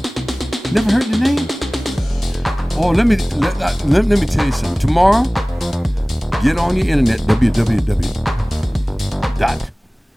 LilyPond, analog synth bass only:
\new Staff \with { instrumentName = "Analog synth bass" } { \clef bass \time 4/4 \key c \mixolydian \tempo 4 = 124 r16 c,16 c,16 c,16 r16 c,16 g,,16 c,16 r16 e,16 e,16 e,16 r16 c,16 c,16 c,16 | r16 f,,16 f,,16 f,,16 r16 f,,16 f,,16 f,,16 r16 f,,16 f,,16 f,,16 r16 g,,16 f,,16 f,,16 | r16 f,,16 f,,16 f,,16 r16 f,,16 f,16 f,,16 r16 bes,,16 bes,,16 bes,,16 r16 f,16 f,16 f,16 | r16 ees,,16 ees,,16 ees,,16 r16 ees,,16 ees,,16 ees,,16 r16 ees,,16 ees,,16 ees,,16 r16 f,,16 ees,,16 ees,,16 |
r16 ees,,16 ees,,16 ees,,16 r16 ees,,16 ees,16 ees,,16 r16 g,,16 g,,16 g,,16 r16 ees,,16 ees,,16 ees,,16 | }